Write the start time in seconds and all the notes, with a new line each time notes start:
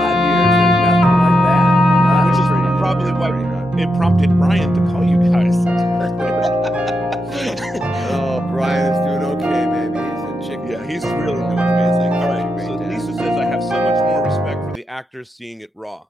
Already playing: D2 F3 A3 C4 D4 F4
0.13 F3
0.43 A2
0.73 F3
1.03 C2 D#4
1.33 F3
1.64 A#3
1.94 C4
2.24 D4
2.54 C4
2.84 A#3
3.15 C4
3.44 A#3
3.72 F3
4.01 G2
4.30 F3
4.58 A#1
4.85 F3
5.12 C4
5.39 A#3
5.65 C4 F4 A#4 D5 F5
5.94 D4
6.18 C4 G4 C5 G5
6.24 D#5
6.47 D4
6.72 C4 G#4 D5 G#5
6.78 F5
7.01 A#3
7.28 C4
7.56 A#3
7.80 G1 A4 D5 A5
7.84 F5
8.11 F3
8.37 D4
8.63 C4 G4 C5 D#5 G5
8.91 D4
9.18 D#4
9.41 D4 F4 A#4 F5
9.45 D5
9.71 A#3
9.95 D4 G4 A#4 D5
10.23 C4
10.50 D4
10.78 A#3
11.02 A#1 F4 A#4 D5 F5
11.32 F3
11.56 D4 G4 C5 D#5 G5
11.85 C4
12.10 D4 A4 D5 F5 A5
12.40 D#4
12.66 D4
12.93 A#3
13.18 D4 F4 A#4 D5 F5
13.45 C4
13.69 D4 G4 C5 G5
13.74 D#5
13.98 A#3
14.24 G1
14.50 G3